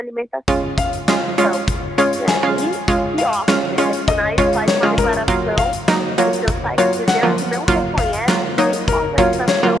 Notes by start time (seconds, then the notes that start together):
0.48 G#3 C#4 F4, kick, closed hi-hat
0.78 F5, kick, closed hi-hat
0.93 closed hi-hat
1.08 G#3 C#4 F4, snare, closed hi-hat
1.38 G#3 C#4 F4 C#5, closed hi-hat
1.53 closed hi-hat
1.68 kick, closed hi-hat
1.98 G#3 C#4 F4 C#5, closed hi-hat
2.13 closed hi-hat
2.28 G#5, snare, closed hi-hat
2.43 G#3 C#4 F4
2.58 closed hi-hat
2.73 closed hi-hat
2.88 G#3 C#4 F4, kick, closed hi-hat
3.18 F5, closed hi-hat
3.33 closed hi-hat
3.48 G#3 C#4 F4, snare, closed hi-hat
3.78 G#3 C#4 F4 C#5, closed hi-hat
3.93 closed hi-hat
4.08 D#5, kick, closed hi-hat
4.38 G#3 C#4 F4 C#5, kick, closed hi-hat
4.53 closed hi-hat
4.68 C#5, snare, closed hi-hat
4.83 G#3 C#4 F4
4.98 A#4, kick, closed hi-hat
5.13 closed hi-hat
5.28 F#3 A#3 F4, kick, closed hi-hat
5.58 F5, kick, closed hi-hat
5.73 closed hi-hat
5.88 F#3 A#3 D#4, snare, closed hi-hat
6.18 F#3 A#3 F4 C#5, closed hi-hat
6.33 closed hi-hat
6.48 kick, closed hi-hat
6.78 F#3 A#3 F4 C#5, closed hi-hat
6.93 closed hi-hat
7.08 F#5, snare, closed hi-hat
7.23 F3 F#3 A#3
7.38 closed hi-hat
7.53 closed hi-hat
7.68 F#3 A#3 F4, kick, closed hi-hat
7.98 F5, kick, closed hi-hat
8.13 closed hi-hat
8.28 F#3 A#3 F4, snare, closed hi-hat
8.58 F#3 A#3 D#4 C#5, closed hi-hat
8.73 closed hi-hat
8.88 A#4, kick, closed hi-hat
9.18 F#3 A#3 F4 C#5, kick, closed hi-hat
9.33 closed hi-hat
9.48 C#5, snare, closed hi-hat
9.63 F#3 A#3 F4